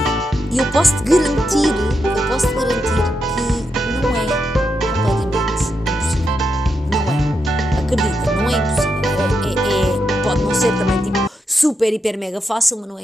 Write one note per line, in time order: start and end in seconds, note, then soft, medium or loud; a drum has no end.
0.00 0.33 A4 loud
0.05 0.19 A1 medium
0.05 0.30 F#4 medium
0.05 0.30 A4 medium
0.05 0.30 D5 loud
0.05 cross-stick medium
0.05 closed hi-hat medium
0.20 closed hi-hat medium
0.32 0.70 G1 medium
0.32 kick loud
0.32 closed hi-hat medium
0.59 0.67 D4 medium
0.59 0.67 G4 medium
0.59 0.68 B4 medium
0.59 cross-stick medium
0.59 closed hi-hat medium
0.73 0.98 G2 medium
0.73 0.97 D4 medium
0.73 0.97 G4 medium
0.73 0.97 B4 medium
0.73 closed hi-hat medium
0.85 kick medium
0.85 closed hi-hat medium
0.99 1.36 G1 medium
1.10 1.43 D4 medium
1.10 1.44 G4 medium
1.10 1.39 B4 medium
1.10 1.44 B4 medium
1.10 closed hi-hat medium
1.25 cross-stick medium
1.25 closed hi-hat medium
1.37 1.76 G1 loud
1.37 1.44 A4 medium
1.37 kick loud
1.37 closed hi-hat medium
1.52 1.65 G4 medium
1.64 1.88 D4 medium
1.64 2.06 F#4 medium
1.64 1.88 G4 medium
1.64 1.89 B4 medium
1.64 cross-stick medium
1.64 closed hi-hat medium
1.78 2.03 D2 medium
1.78 closed hi-hat medium
1.90 kick medium
1.90 closed hi-hat medium
2.04 2.41 G1 medium
2.04 2.12 D4 medium
2.04 2.16 G4 medium
2.04 2.12 G4 soft
2.04 2.13 B4 medium
2.16 2.44 D4 medium
2.16 2.44 G4 medium
2.16 2.44 A4 medium
2.16 2.44 B4 medium
2.16 closed hi-hat medium
2.32 closed hi-hat medium
2.43 2.82 E1 medium
2.43 2.58 B4 loud
2.43 kick loud
2.43 closed hi-hat medium
2.57 2.82 C5 medium
2.69 2.78 E4 medium
2.69 2.79 G#4 medium
2.69 2.79 B4 medium
2.69 cross-stick medium
2.69 closed hi-hat medium
2.83 3.09 E2 medium
2.83 3.07 E4 medium
2.83 3.08 G#4 medium
2.83 2.97 A4 medium
2.83 3.08 B4 medium
2.83 closed hi-hat medium
2.97 3.47 G#4 medium
2.97 kick medium
2.97 closed hi-hat medium
3.10 3.47 E1 medium
3.21 3.54 E4 medium
3.21 3.54 G#4 medium
3.21 3.54 B4 medium
3.21 closed hi-hat medium
3.38 cross-stick medium
3.38 closed hi-hat medium
3.50 3.87 E1 loud
3.50 kick loud
3.50 closed hi-hat medium
3.74 3.99 E4 medium
3.74 3.99 G#4 medium
3.74 4.00 B4 loud
3.74 cross-stick medium
3.74 closed hi-hat medium
3.89 4.14 B1 medium
3.89 closed hi-hat medium
4.02 4.30 B4 loud
4.02 kick medium
4.02 closed hi-hat soft
4.15 4.52 E1 medium
4.15 4.23 E4 medium
4.15 4.24 G#4 medium
4.15 4.23 B4 medium
4.27 4.55 E4 medium
4.27 4.55 G#4 medium
4.27 4.55 B4 medium
4.27 4.57 D5 medium
4.27 closed hi-hat medium
4.43 closed hi-hat medium
4.55 4.93 A1 medium
4.55 4.83 C5 loud
4.55 kick loud
4.55 closed hi-hat medium
4.80 4.90 E4 medium
4.80 4.90 A4 medium
4.80 5.07 A4 medium
4.80 4.90 C5 medium
4.80 cross-stick medium
4.80 closed hi-hat medium
4.94 5.20 A2 medium
4.94 5.19 E4 medium
4.94 5.19 A4 medium
4.94 5.19 C5 medium
4.94 closed hi-hat medium
5.07 5.32 G4 medium
5.07 kick medium
5.07 closed hi-hat medium
5.21 5.58 A1 medium
5.32 5.66 E4 medium
5.32 5.66 A4 soft
5.32 6.62 A4 medium
5.32 5.66 C5 medium
5.32 closed hi-hat medium
5.48 cross-stick medium
5.48 closed hi-hat medium
5.60 5.98 A1 loud
5.60 kick loud
5.60 closed hi-hat soft
5.86 6.10 E4 medium
5.86 6.10 A4 medium
5.86 6.11 B4 medium
5.86 cross-stick medium
5.86 closed hi-hat medium
6.00 6.26 E2 medium
6.00 closed hi-hat medium
6.13 kick medium
6.13 closed hi-hat medium
6.27 6.64 C2 medium
6.27 6.35 E4 medium
6.27 6.35 A4 medium
6.27 6.35 C5 loud
6.39 6.66 E4 medium
6.39 6.66 A4 medium
6.39 6.66 C5 medium
6.39 closed hi-hat medium
6.53 closed hi-hat medium
6.65 7.04 D2 medium
6.65 kick loud
6.65 closed hi-hat medium
6.92 7.02 D4 medium
6.92 7.02 F#4 medium
6.92 7.02 A4 loud
6.92 cross-stick medium
6.92 closed hi-hat medium
7.06 7.31 D3 medium
7.06 7.30 D4 medium
7.06 7.31 F#4 medium
7.06 7.31 A4 medium
7.06 closed hi-hat medium
7.19 kick medium
7.19 closed hi-hat medium
7.32 7.69 D2 medium
7.45 7.78 D4 medium
7.45 7.78 F#4 medium
7.45 7.78 A4 medium
7.45 closed hi-hat medium
7.59 cross-stick medium
7.59 closed hi-hat medium
7.72 8.10 D2 loud
7.72 kick medium
7.72 closed hi-hat medium
7.98 8.23 D4 medium
7.98 8.23 F#4 medium
7.98 8.23 A4 medium
7.98 cross-stick medium
7.98 closed hi-hat medium
8.11 8.36 A1 medium
8.11 closed hi-hat medium
8.24 8.51 D5 medium
8.24 kick medium
8.24 closed hi-hat medium
8.38 8.75 D2 medium
8.38 8.46 D4 medium
8.38 8.47 F#4 medium
8.38 8.47 A4 medium
8.51 8.78 D4 medium
8.51 8.78 F#4 medium
8.51 8.78 A4 medium
8.51 8.79 E5 medium
8.51 closed hi-hat medium
8.65 closed hi-hat medium
8.77 9.15 G1 medium
8.77 9.05 D5 loud
8.77 kick medium
8.77 closed hi-hat medium
9.03 9.13 D4 medium
9.03 9.13 G4 medium
9.03 9.31 B4 medium
9.03 9.13 B4 medium
9.03 cross-stick medium
9.03 closed hi-hat medium
9.17 9.42 G2 medium
9.17 9.42 D4 medium
9.17 9.43 G4 medium
9.17 9.42 B4 medium
9.17 closed hi-hat medium
9.29 9.43 A4 medium
9.29 kick medium
9.29 closed hi-hat medium
9.44 9.81 G1 medium
9.56 9.89 D4 medium
9.56 9.89 G4 medium
9.56 9.63 B4 medium
9.56 9.89 B4 medium
9.56 closed hi-hat medium
9.64 9.71 B4 medium
9.71 9.78 B4 medium
9.71 cross-stick medium
9.71 closed hi-hat medium
9.79 10.21 G1 loud
9.79 9.86 B4 soft
9.79 kick loud
9.79 closed hi-hat medium
9.87 9.93 B4 medium
9.95 10.00 B4 medium
10.01 10.08 B4 medium
10.08 10.33 D4 medium
10.08 10.33 G4 medium
10.08 10.16 B4 soft
10.08 10.33 B4 medium
10.08 cross-stick medium
10.08 closed hi-hat medium
10.17 10.24 B4 soft
10.23 10.48 D2 medium
10.23 10.31 B4 soft
10.23 closed hi-hat medium
10.32 10.39 B4 medium
10.32 kick medium
10.32 closed hi-hat medium
10.40 10.47 B4 medium
10.48 10.87 B1 medium
10.48 10.57 D4 medium
10.48 10.58 G4 medium
10.48 10.54 B4 medium
10.48 10.58 B4 medium
10.55 10.61 B4 soft
10.61 10.88 D4 medium
10.61 10.89 G4 medium
10.61 10.89 B4 medium
10.61 10.70 B4 medium
10.61 closed hi-hat medium
10.76 closed hi-hat medium
10.87 11.26 C2 medium
10.87 11.00 F#4 medium
10.87 kick medium
10.87 closed hi-hat medium
11.15 11.24 E4 medium
11.15 11.27 G4 loud
11.15 11.24 G4 medium
11.15 11.24 C5 medium
11.15 cross-stick medium
11.15 closed hi-hat medium